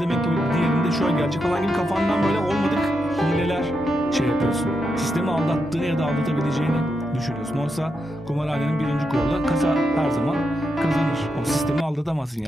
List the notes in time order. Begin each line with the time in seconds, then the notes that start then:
Already playing: B2 F#3 G#3 A3 B3 E4 E5
0.00 B5
0.10 G1 A#3
0.26 E4
0.36 G3 E5
0.50 A3 A#5
0.62 A#3
0.78 E4
0.91 E5
1.01 D4 A#5
1.15 G1 E4
1.31 E4
1.41 F4 E5
1.55 G4 A#5
1.68 F4
1.85 E4
1.96 E4 E5
2.09 D4 A#5
2.21 G1 E4
2.40 E4
2.50 C#4 C#5
2.65 D4 A5
2.76 E4
2.94 E4
3.07 C#5
3.18 G4 A5
3.32 F1 A4
3.48 F4
3.58 C4 D5
3.73 D4 A5
3.87 D4
4.03 F4
4.14 C4 D5
4.27 D4 A5
4.40 G1 A#3
4.57 D#4
4.67 G3 A#4
4.82 A3 G5
4.95 A#3
5.11 D#4
5.26 A#4
5.38 D4 G5
5.50 G1 D#4
5.67 D#4
5.79 C4 A#4
5.93 A#3 G5
6.07 A3
6.26 D#4
6.38 G3 A#4
6.54 A#3 G5
6.66 A1 A#3
6.86 F4
7.02 D5
7.17 F5
7.30 A3
7.48 F4
7.64 D5
7.79 F5
7.94 A1
8.10 A4
8.25 C#5
8.41 E5
8.53 A3
8.71 A4
8.83 C#4 C#5
8.99 C#4 E5
9.14 D2 D4
9.32 D5
9.44 C4 A5
9.60 D4 F5
9.76 E4 D5
9.93 A4
10.05 D4 G4
10.21 A4
10.33 A1 C#4
10.50 E5
10.62 D4 A5
10.77 E4 G5
10.91 C#4 E5
11.08 A4
11.22 G4
11.36 A4
11.47 D2 D4
11.66 D5